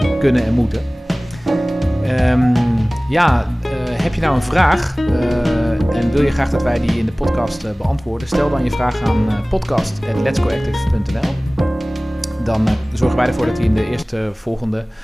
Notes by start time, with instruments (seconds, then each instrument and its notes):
0.01 upright bass C#2, upright piano F3 C#4 D#4 B4, hollow-body jazz guitar C#5, kick, ride, low conga, shaker
0.10 upright piano C#5
0.24 shaker
0.38 ride, shaker
0.60 shaker
0.74 ride, shaker
0.97 muted upright bass stroke, shaker
1.10 upright bass A#1, snare, hi-hat pedal, ride, shaker
1.33 high conga, shaker
1.46 upright piano E3 C#4 D#4 C#5, ride, low conga, shaker
1.52 upright piano F3
1.69 ride, shaker
1.82 upright bass G#1, kick, ride, shaker
2.05 snare, shaker
2.18 upright piano F5, kick, ride, shaker
2.41 upright piano F#5, muted upright bass stroke, high conga, shaker
2.55 upright bass C2, upright piano G#5, snare, hi-hat pedal, ride, low conga, shaker
2.78 snare, high conga, shaker
2.91 upright piano A#5, ride, low conga, shaker
3.13 muted upright bass stroke, shaker
3.28 upright bass A#1, kick, ride, shaker
3.50 shaker
3.63 hollow-body jazz guitar G#4, shaker
3.86 ride, shaker
3.99 upright bass G#1, snare, hi-hat pedal, ride, shaker
4.22 hollow-body jazz guitar F#4, shaker
4.36 snare, low conga, shaker
4.58 kick, ride, shaker
4.72 upright bass C2, hollow-body jazz guitar F4, ride, shaker
4.94 hollow-body jazz guitar D#4, shaker
5.07 upright piano G#3 C4 C#4 A#4, kick, high conga, shaker
5.22 hollow-body jazz guitar F4
5.30 ride, high conga, shaker
5.45 upright bass C2, hollow-body jazz guitar D#4, snare, hi-hat pedal, ride, shaker
5.67 high conga, shaker
5.79 upright bass C#2, upright piano F3 C#4 D#4 A#4, kick, low conga, shaker
5.89 upright piano C5
5.94 hollow-body jazz guitar F4
6.02 ride, shaker
6.17 hollow-body jazz guitar C#4, ride, shaker
6.39 shaker
6.52 upright piano F3 C#4 D#4 C5, shaker
6.66 hollow-body jazz guitar C4
6.75 ride, shaker
6.88 upright bass D#2, snare, hi-hat pedal, ride, shaker
7.12 shaker
7.23 upright piano F3 C#4 D#4 C5, kick, low conga, shaker
7.47 ride, shaker
7.61 upright bass C#2, ride, shaker
7.83 kick, shaker
7.98 high conga, shaker
8.20 ride, high conga, shaker
8.32 upright bass A1, upright piano F3 C#4 D#4 C5, snare, hi-hat pedal, ride, shaker
8.56 high conga, shaker
8.70 hollow-body jazz guitar A#4, low conga, shaker
8.91 hollow-body jazz guitar G#4, ride, shaker
9.04 upright bass A#1, upright piano G#3 C4 C#4 A#4, hollow-body jazz guitar A#4, kick, ride, shaker
9.29 hollow-body jazz guitar C#5, shaker
9.43 hollow-body jazz guitar C5, shaker
9.65 ride, shaker
9.78 upright bass G#1, snare, hi-hat pedal, ride, shaker
10.02 hollow-body jazz guitar G#4, shaker
10.13 upright piano G#3 C4 C#4 A#4, snare, low conga, shaker
10.36 hollow-body jazz guitar F4, kick, ride, shaker
10.50 upright bass C2, hollow-body jazz guitar G#4, ride, shaker
10.73 hollow-body jazz guitar A#4, shaker
10.87 kick, high conga, shaker
11.09 ride, high conga, shaker
11.23 upright bass C2, snare, hi-hat pedal, ride, shaker
11.46 high conga, shaker
11.58 upright bass C#2, upright piano F3 C#4 D#4 C5, kick, low conga, shaker
11.80 ride, shaker
11.96 ride, shaker
12.19 shaker
12.32 shaker
12.55 ride, shaker
12.67 upright bass C#2, snare, hi-hat pedal, ride, shaker
12.91 shaker
13.02 upright piano F3 C#4 D#4 F4, kick, low conga, shaker
13.26 ride, shaker
13.39 upright bass D#2, hollow-body jazz guitar F4, ride, shaker
13.62 kick, shaker
13.77 hollow-body jazz guitar G#4, high conga, shaker
13.99 ride, high conga, shaker